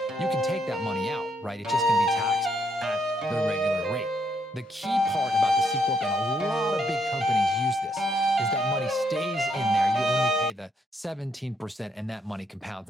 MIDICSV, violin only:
0, 0, Header, 1, 2, 480
1, 0, Start_track
1, 0, Tempo, 788436
1, 65, Time_signature, 2, 2, 24, 8
1, 6392, End_track
2, 0, Start_track
2, 0, Title_t, "Violin"
2, 0, Program_c, 0, 40
2, 0, Note_on_c, 0, 72, 66
2, 71, Note_off_c, 0, 72, 0
2, 74, Note_on_c, 0, 72, 73
2, 441, Note_on_c, 0, 70, 66
2, 451, Note_off_c, 0, 72, 0
2, 790, Note_off_c, 0, 70, 0
2, 1031, Note_on_c, 0, 82, 91
2, 1265, Note_on_c, 0, 79, 88
2, 1274, Note_off_c, 0, 82, 0
2, 1498, Note_on_c, 0, 77, 77
2, 1507, Note_off_c, 0, 79, 0
2, 1729, Note_on_c, 0, 75, 69
2, 1739, Note_off_c, 0, 77, 0
2, 1968, Note_off_c, 0, 75, 0
2, 1972, Note_on_c, 0, 75, 73
2, 2341, Note_on_c, 0, 72, 61
2, 2350, Note_off_c, 0, 75, 0
2, 2706, Note_off_c, 0, 72, 0
2, 2961, Note_on_c, 0, 79, 85
2, 3674, Note_on_c, 0, 75, 74
2, 3683, Note_off_c, 0, 79, 0
2, 3903, Note_off_c, 0, 75, 0
2, 3907, Note_on_c, 0, 75, 78
2, 4136, Note_on_c, 0, 77, 80
2, 4145, Note_off_c, 0, 75, 0
2, 4391, Note_on_c, 0, 79, 81
2, 4400, Note_off_c, 0, 77, 0
2, 4747, Note_off_c, 0, 79, 0
2, 4863, Note_on_c, 0, 79, 83
2, 5099, Note_on_c, 0, 77, 78
2, 5108, Note_off_c, 0, 79, 0
2, 5220, Note_off_c, 0, 77, 0
2, 5225, Note_on_c, 0, 75, 67
2, 5347, Note_on_c, 0, 72, 73
2, 5356, Note_off_c, 0, 75, 0
2, 5578, Note_on_c, 0, 75, 72
2, 5587, Note_off_c, 0, 72, 0
2, 5696, Note_off_c, 0, 75, 0
2, 5700, Note_on_c, 0, 77, 74
2, 5812, Note_off_c, 0, 77, 0
2, 5821, Note_on_c, 0, 79, 75
2, 6046, Note_off_c, 0, 79, 0
2, 6060, Note_on_c, 0, 75, 95
2, 6392, Note_off_c, 0, 75, 0
2, 6392, End_track
0, 0, End_of_file